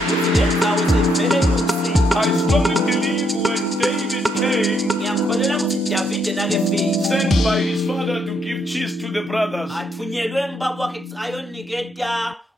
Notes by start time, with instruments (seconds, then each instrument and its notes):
Already playing: tine electric piano F3 C4 D4 E4 A4, downlifter
0.07 tine electric piano F3 C4 D4 E4 G4, shaker
0.17 tine electric piano A4
0.24 shaker
0.35 kick, shaker
0.50 shaker
0.62 cross-stick, shaker
0.77 shaker
0.87 tine electric piano F3 C4 D4 E4 A4, kick, shaker
1.04 shaker
1.15 shaker
1.31 cross-stick, shaker
1.42 kick, shaker
1.58 shaker
1.69 tine electric piano F5, cross-stick, shaker
1.84 shaker
1.95 tine electric piano A5, kick, shaker
2.11 cross-stick, shaker
2.21 tine electric piano E3 C4 D4 E4 A4, shaker
2.27 tine electric piano F3
2.38 shaker
2.49 tine electric piano G5, kick, shaker
2.65 cross-stick, shaker
2.74 tine electric piano G3 B3 D4 E4, cross-stick, shaker
2.78 tine electric piano B4
2.92 shaker
3.03 shaker
3.18 shaker
3.29 shaker
3.45 cross-stick, shaker
3.56 shaker
3.71 shaker
3.83 cross-stick, shaker
3.98 shaker
4.10 shaker
4.25 cross-stick, shaker
4.35 tine electric piano G3 B3 D4 E4 B4, shaker
4.52 shaker
4.63 shaker
4.79 shaker
4.90 cross-stick, shaker
5.06 shaker
5.15 tine electric piano G3 B3 D4 E4, shaker
5.19 tine electric piano B4
5.32 shaker
5.43 shaker
5.59 shaker
5.70 shaker
5.86 shaker
5.97 shaker
6.13 shaker
6.24 shaker
6.40 shaker
6.49 tine electric piano F3 B3 D4 E4 D5, shaker
6.55 tine electric piano G3
6.66 shaker
6.78 tine electric piano E5, shaker
6.93 shaker
7.04 tine electric piano G5, shaker
7.20 shaker
7.24 tine electric piano F3 C4
7.31 tine electric piano D4, kick, crash
7.36 tine electric piano E4 A4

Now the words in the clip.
kuthi le ndzawo seyivele ilungisiwe I strongly believe when David came, ngiyakholela ukuthi davide nakefika sent by his father to give cheese to the brothers,